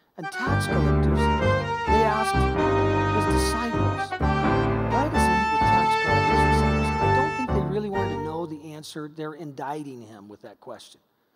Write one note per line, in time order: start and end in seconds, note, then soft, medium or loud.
0.23 0.29 G4 medium
0.23 0.28 G5 medium
0.33 0.46 F#4 soft
0.33 0.45 F#5 medium
0.44 0.67 G1 soft
0.44 0.67 G2 soft
0.44 0.67 D3 soft
0.44 0.66 G3 soft
0.44 0.67 A#3 soft
0.44 0.90 G4 medium
0.44 0.91 G4 medium
0.44 0.67 G4 soft
0.44 0.89 G5 medium
0.69 1.37 D2 medium
0.69 1.38 D2 medium
0.69 0.70 D3 medium
0.69 1.38 D3 medium
0.69 1.37 G3 medium
0.69 1.38 A#3 medium
0.69 1.39 G4 medium
1.17 1.39 A#4 medium
1.17 1.40 A#4 medium
1.17 1.39 A#5 medium
1.41 1.61 G1 soft
1.41 1.61 G2 soft
1.41 1.61 D3 soft
1.41 1.61 G3 soft
1.41 1.61 A#3 soft
1.41 1.61 G4 soft
1.41 1.63 C5 medium
1.41 1.63 C6 medium
1.63 1.86 A#4 medium
1.63 1.88 A#5 medium
1.86 2.07 D2 soft
1.86 2.07 D3 soft
1.86 2.08 G3 soft
1.86 2.07 A#3 soft
1.86 2.07 G4 soft
1.86 2.09 A4 medium
1.86 2.10 A4 medium
1.86 2.09 A5 medium
2.10 2.54 G4 medium
2.10 2.55 G4 medium
2.10 2.54 G5 medium
2.33 2.54 C2 soft
2.33 2.54 C3 soft
2.33 2.52 D#3 soft
2.33 2.54 G3 soft
2.33 2.54 C4 soft
2.33 2.54 G4 soft
2.54 3.24 G1 medium
2.54 3.24 G2 medium
2.54 3.23 D#3 medium
2.54 3.23 G3 medium
2.54 3.24 C4 medium
2.54 3.94 D#4 medium
2.54 4.02 D#5 medium
2.58 3.94 D#4 medium
2.58 3.25 G4 medium
3.26 3.47 C2 soft
3.26 3.48 C2 soft
3.26 3.47 C3 soft
3.26 3.47 D#3 soft
3.26 3.47 G3 soft
3.26 3.47 C4 soft
3.26 3.47 G4 soft
3.73 3.94 G1 soft
3.73 3.94 G2 soft
3.73 3.93 D#3 soft
3.73 3.93 G3 soft
3.73 3.94 C4 soft
3.73 3.94 G4 soft
3.97 4.03 G4 medium
3.97 4.04 G4 medium
3.97 4.04 G5 medium
4.10 4.15 F#4 soft
4.10 4.16 F#4 medium
4.10 4.17 F#5 medium
4.20 4.40 D2 soft
4.20 4.40 D2 medium
4.20 4.40 D3 soft
4.20 4.40 A3 soft
4.20 4.40 C4 soft
4.20 4.41 C4 soft
4.20 4.41 D4 soft
4.20 4.41 G4 soft
4.20 4.65 G4 medium
4.20 4.65 G5 medium
4.43 5.11 A1 medium
4.43 5.11 A2 medium
4.43 5.10 D3 medium
4.43 5.10 A3 medium
4.43 5.10 C4 medium
4.43 5.11 C4 medium
4.43 5.10 D4 medium
4.43 5.10 G4 medium
4.47 5.12 G4 medium
4.91 5.01 A#4 medium
4.91 5.02 A#4 medium
4.91 5.02 A#5 medium
5.14 5.34 D2 soft
5.14 5.34 D3 soft
5.14 5.34 A3 soft
5.14 5.33 C4 soft
5.14 5.34 C4 soft
5.14 5.33 D4 soft
5.14 5.34 F#4 soft
5.14 7.43 A4 medium
5.14 7.44 A4 medium
5.14 7.43 A5 medium
5.60 5.81 A1 soft
5.60 5.81 A2 soft
5.60 5.81 D3 soft
5.60 5.80 A3 soft
5.60 5.80 C4 soft
5.60 5.81 C4 soft
5.60 5.80 D4 soft
5.60 5.80 F#4 soft
5.60 5.81 F#4 soft
6.06 6.27 G1 soft
6.06 6.27 G1 medium
6.06 6.27 G2 soft
6.06 6.26 D3 soft
6.06 6.26 G3 soft
6.06 6.27 A#3 soft
6.06 6.27 D4 soft
6.06 6.27 G4 soft
6.30 6.97 D2 medium
6.30 6.97 D3 medium
6.30 6.97 G3 medium
6.30 6.97 A#3 medium
6.30 6.97 D4 medium
6.30 6.97 G4 medium
6.30 6.98 G4 medium
7.00 7.21 G1 soft
7.00 7.21 G2 soft
7.00 7.21 D3 soft
7.00 7.21 G3 soft
7.00 7.20 A#3 soft
7.00 7.21 A#3 soft
7.00 7.20 D4 soft
7.00 7.20 G4 soft
7.00 7.21 G4 soft
7.47 7.68 D2 soft
7.47 7.68 D3 soft
7.47 7.68 A3 soft
7.47 7.67 C4 soft
7.47 7.68 C4 soft
7.47 7.67 D4 soft
7.47 7.67 F#4 soft
7.47 7.68 F#4 soft
7.94 8.14 G1 soft
7.94 8.14 G2 soft
7.94 8.13 A#3 soft
7.94 8.14 A#3 soft
7.94 8.13 D4 soft
7.94 8.14 D4 soft
7.94 8.13 G4 soft
7.94 8.14 G4 soft
7.94 8.16 A#4 medium
7.94 8.16 A#5 medium